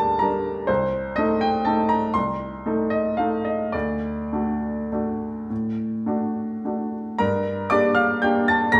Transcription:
grand piano
Already playing: D2 G3 D4 A#4 A5 D6
0.19 G3 D4 A#4 A#5
0.67 C2 C5
1.16 A3 D#4 A4 D#5
1.41 G5
1.65 A3 D#4 A4 A5
1.89 A#5
2.14 C2 C6
2.66 A3 D#4 A4
2.90 D#5
3.17 A3 D#4 A4 F5
3.45 D#5
3.72 D2 D5
4.33 A3 D4 F#4
4.92 A3 D4 F#4
5.50 A2
6.06 A3 D4 F#4
6.65 A3 D4 F#4
7.18 G2 A#4 A#5
7.70 A#3 D4 G4 D5 D6
7.95 F5 F6
8.22 A#3 D4 G4 G5 G6
8.48 A5 A6
8.72 D2 A#5 A#6

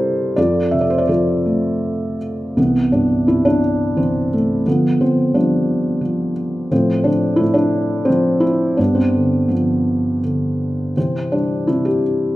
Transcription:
felt piano
Already playing: C3 G3 E4 G4 A4 A#4 C5 D5
0.36 F2 F4 A4 D5
0.71 C3 E5
0.81 D5
0.90 C5
0.98 D5
1.07 F3 F4 A4 C5
1.46 A3
2.57 C2 E3 B3
2.92 G2 D4
3.27 C3 E4
3.45 D4
3.96 E3 C4
4.33 A3
4.66 D3 F3 B3
5.01 F3 C4
5.34 F3 G3 D4
6.01 F3
6.72 A2 F3 C4
7.04 F3 D4
7.36 E4
7.41 A2
7.54 D4
8.05 C4
8.10 F3
8.40 E4
8.77 G2 B3 D4
8.95 C4
9.15 D3
9.48 F3 B3
10.23 D3
10.97 C3 E3 C4
11.32 G3 D4
11.67 C3 E4
11.85 G4

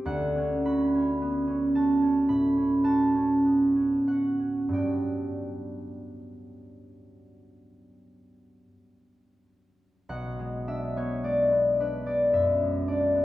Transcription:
harp
Already playing: G2 C4 G4 C5 E5
0.05 D2 F#5
0.36 C#4
0.65 F#4 B5
0.95 C#4
1.21 B3
1.47 C#4
1.75 F#4 A5
2.02 C#4
2.29 A2 B5
2.57 C#4
2.84 F#4 A5
3.15 C#4
3.45 B3
3.76 C#4
4.07 F#4 F#5
4.40 C#4
4.69 G2 F#3 B3 D4
4.74 G5
10.09 B1 F#5
10.39 G#3
10.67 D4 E5
10.96 B3 C#5
11.23 G#3 D5
11.52 B3
11.80 D4 B4
12.06 G#3 D5
12.33 F#2 E5
12.62 G#3
12.87 D4 D5
13.15 B3

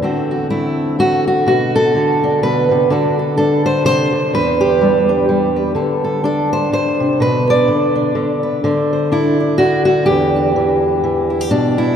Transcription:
steel-string acoustic guitar
0.02 D3 A3 C4 F#4
0.31 F#4
0.50 A3 E4
0.99 A3 F#4
1.27 F#4
1.46 B2 F#4
1.76 A4
1.95 D3
2.24 D4
2.43 B2 B4
2.71 C3
2.90 D3 D4 F#4 A4
3.19 A4
3.38 D4 A4
3.66 C5
3.85 C3 C5
4.12 D3
4.34 E2 B4
4.61 G4
4.81 G3
5.09 D4
5.29 G3
5.56 B4
5.75 D3 A4
6.04 A4
6.24 D4 A4
6.53 C5
6.72 D3 C5
7.00 C3
7.20 B2 B4
7.50 D5
7.68 D3
7.95 D4
8.15 D3
8.43 B4
8.64 D3 C5
8.93 C5
9.12 D4 E4
9.40 D4
9.58 D4 F#4
9.85 F#4
10.06 E2 G4
10.36 D4
10.56 E3
11.04 E3
11.30 E4
11.41 G4
11.51 B2 D4
11.78 E4

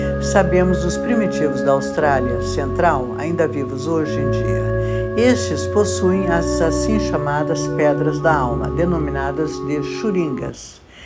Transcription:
pipe organ
Already playing: C#2 C#3 G#3 G#4 C#5
0.92 C#4 C#5
1.97 F#1 F#2 A3 F#4
3.00 G#2
4.03 A1 A2 A3 F#4 C#5
5.08 F#2
6.11 B1 B2 D4 F#4 D5
7.15 D3
7.67 B4
8.20 C#2 C#3 C#4 F#4 G#4
9.28 C#4
10.34 C#2 C#3 C#4 F4

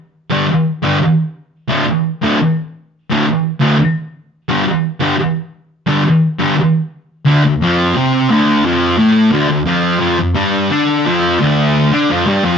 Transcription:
distorted electric guitar
0.30 G2 D3 G3
0.82 G2 D3 G3
1.68 D2 A2 D3
2.22 D2 A2 D3
3.10 D2 A2 D3
3.60 D2 A2 D3
4.49 G2 D3 G3
5.00 G2 D3 G3
5.87 G2 D3 G3
6.39 G2 D3 G3
7.25 D2 D3
7.44 D2
7.61 F2 F3
7.95 C3 C4
8.30 D2 D3
8.64 F2 F3
8.98 A2 A3
9.32 D2 D3
9.49 D2
9.66 F2 F3
10.00 F2 F3
10.19 F2
10.34 G2 G3
10.70 D3 D4
11.05 F2 F3
11.39 D2 D3
11.92 D3 D4
12.09 F2 F3
12.26 G2 G3
12.44 F2 F3

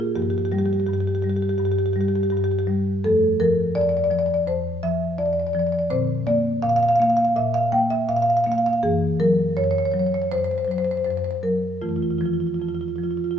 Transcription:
marimba
Already playing: A#2 G3 A#3 D4
0.00 F4
0.16 G2 F3 A#3 G4
0.22 G4
0.30 G4
0.38 G4
0.45 G4
0.52 G3 G4
0.59 G4
0.66 G4
0.73 G4
0.80 G4
0.86 G2 G4
0.93 G4
1.00 G4
1.07 G4
1.15 G4
1.22 G3 G4
1.29 G4
1.36 G4
1.42 G4
1.49 G4
1.58 G2 G4
1.65 G4
1.72 G4
1.79 G4
1.86 G4
1.93 G3 G4
2.01 G4
2.09 G4
2.16 G4
2.23 G4
2.30 G2 G4
2.37 G4
2.44 G4
2.51 G4
2.59 G4
2.67 G3
3.04 F2 F3 A3 A4
3.40 F3 A#4
3.75 F2 D5
3.81 D5
3.89 D5
3.97 D5
4.04 D5
4.11 F3 D5
4.19 D5
4.26 D5
4.34 D5
4.47 F2 C5
4.83 F3 E5
5.18 F2 D5
5.26 D5
5.33 D5
5.40 D5
5.47 D5
5.53 F3 D5
5.59 D5
5.67 D5
5.72 D5
5.79 D5
5.90 A#2 D3 C4 C5
6.27 A#3 D5
6.62 A#2 F5
6.69 F5
6.76 F5
6.83 F5
6.89 F5
6.96 F5
7.00 A#3 F5
7.10 F5
7.17 F5
7.25 F5
7.36 A#2 E5
7.54 F5
7.72 A#3 G5
7.90 E5
8.08 A#2 F5
8.17 F5
8.22 F5
8.30 F5
8.37 F5
8.44 A#3 F5
8.52 F5
8.58 F5
8.66 F5
8.73 F5
8.83 F#2 E3 A#3 G#4
9.20 F#3 A#4
9.57 F#2 C#5
9.64 C#5
9.71 C#5
9.78 C#5
9.85 C#5
9.92 F#3 C#5
9.99 C#5
10.06 C#5
10.14 C#5
10.22 C#5
10.32 F#2 C5
10.38 C5
10.44 C5
10.51 C5
10.58 C5
10.65 F#3 C5
10.71 C5
10.78 C5
10.85 C5
10.91 C5
10.97 C5
11.05 F#2 C5
11.11 C5
11.17 C5
11.24 C5
11.31 C5
11.43 F#3 A#4
11.82 F2 E3 A3 F4
11.89 F4
11.96 F4
12.03 F4
12.11 F4
12.18 F3 F4
12.26 F4
12.33 F4
12.40 F4
12.47 F4
12.54 F4
12.60 F2 F4
12.69 F4
12.75 F4
12.81 F4
12.88 F4
12.96 F3 F4
13.04 F4
13.11 F4
13.17 F4
13.24 F4
13.31 F4

